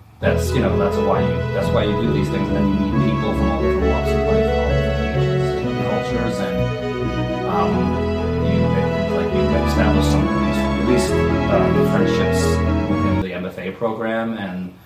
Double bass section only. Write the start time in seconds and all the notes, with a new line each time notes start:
0.23 E1
0.70 E1
1.15 E1
1.60 E1
2.05 D2
2.49 D2
2.93 C#2
3.37 C#2
3.82 C#2
4.26 C#2
4.71 C#2
5.16 C#2
5.63 B1
6.11 B1
6.58 B1
7.05 B1
7.51 E1
9.31 D2
10.20 C#2
11.09 E1
12.87 F#1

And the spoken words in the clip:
that's you know that's why you that's why you do these things and then you meet people from all different walks of life and all different ages and Mhm. cultures and um, you it, it's like you've established some of these at least um, friendships within the MFA program and